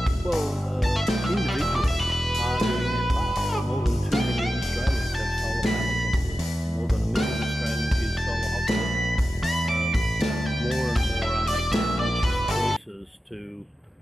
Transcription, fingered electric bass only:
0.06 0.30 E1 medium
0.33 1.04 G1 loud
1.09 1.55 B1 loud
1.59 1.83 E1 loud
1.84 2.56 E1 medium
2.60 3.07 A#1 medium
3.10 3.34 E1 medium
3.36 4.08 G1 loud
4.12 4.59 B1 medium
4.62 4.85 E1 loud
4.87 5.59 E1 medium
5.62 6.10 A#1 medium
6.13 6.37 E1 medium
6.39 6.86 E2 medium
6.90 7.13 A1 medium
7.15 7.87 D2 medium
7.92 8.64 E1 medium
8.68 9.15 A#1 loud
9.19 9.42 E1 medium
9.43 9.91 E2 loud
9.95 10.18 A1 medium
10.20 10.92 D2 medium
10.96 11.68 E1 medium
11.71 12.19 A#1 loud
12.23 12.47 E1 medium
12.48 12.77 G1 loud

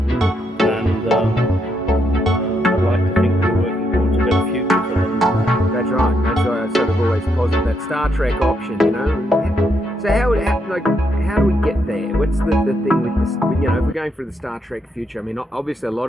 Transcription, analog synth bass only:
0.00 0.13 C#2 medium
0.21 0.29 F#2 loud
0.85 0.93 F#2 loud
1.23 1.31 A2 medium
1.36 1.44 B2 loud
1.49 1.57 F#2 loud
1.88 2.18 C#2 medium
2.26 2.34 F#2 loud
2.77 3.08 F#2 medium
3.16 3.46 F#2 loud
3.54 3.62 F#2 loud
3.93 4.23 C#2 medium
4.31 4.39 F#2 medium
4.96 5.03 F#2 loud
5.34 5.42 A2 medium
5.47 5.55 B2 loud
5.59 5.67 F#2 loud
5.98 6.29 C#2 loud
6.36 6.44 F#2 medium
6.88 7.18 F#2 loud
7.26 7.53 E2 medium
7.52 7.60 C#2 medium
7.65 7.73 C#2 loud
8.03 8.34 G#1 loud
8.41 8.49 C#2 medium
9.06 9.13 C#2 loud
9.44 9.52 E2 medium
9.57 9.65 F#2 loud
9.70 9.78 C#2 loud
10.08 10.39 G#1 medium
10.47 10.55 C#2 medium
10.98 11.28 C#2 loud
11.37 11.67 C#2 loud
11.75 11.83 C#2 loud
12.13 12.44 G#1 medium
12.52 12.60 C#2 medium
13.16 13.24 C#2 loud
13.54 13.62 E2 medium
13.67 13.75 F#2 loud
13.80 13.88 C#2 loud

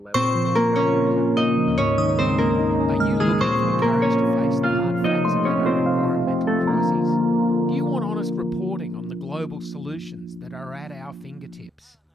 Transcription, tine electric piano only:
0.14 1.16 A#2 medium
0.35 1.37 F3 medium
0.55 1.36 A#3 medium
0.76 1.15 C#4 medium
0.96 1.77 F4 loud
1.17 1.78 C#4 medium
1.37 1.78 A#3 medium
1.57 1.78 F3 medium
1.78 2.80 G#2 medium
1.98 3.00 D#3 medium
2.19 2.99 G#3 medium
2.39 2.79 C#4 medium
2.59 3.41 D#4 loud
2.80 3.41 C#4 medium
3.00 3.41 G#3 medium
3.21 3.41 D#3 medium
3.41 4.43 A#2 medium
3.61 4.63 F3 medium
3.81 4.62 A#3 medium
4.02 4.42 C#4 medium
4.23 5.04 F4 medium
4.43 5.04 C#4 medium
4.63 5.04 A#3 medium
4.84 5.03 F3 medium
5.04 6.06 F3 medium
5.25 6.27 A3 medium
5.45 6.26 C4 medium
5.66 6.05 F4 medium
5.86 6.67 F5 loud
6.06 6.67 F4 medium
6.27 6.68 C4 medium
6.47 6.67 A3 medium
6.61 9.75 F3 medium
6.65 9.79 A#3 medium
6.65 9.83 D4 medium
6.73 9.87 F4 medium

